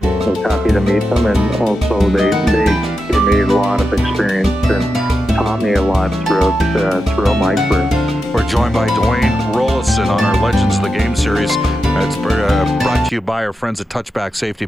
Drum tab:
RD |x-xxx-xxx-xxx-xx|x-xxx-xxx-xxx-xx|x-xxx-xxx-xxx-xx|x-xxx-xxx-xxx-xx|
SD |-r-r-r-r-r-r-r-r|-r-r-r-r-r-r-r-r|-r-r-r-r-r-r-r-r|-r-r-r-r-r-r-r-r|
BD |o--oo--oo--oo--o|o--oo--oo--oo--o|o--oo--oo--oo--o|o--oo--oo--oo--o|

RD |x-xxx-xxx-xxx-xx|
SD |-r-r-r-r-r-r-r-r|
BD |o--oo--oo--oo--o|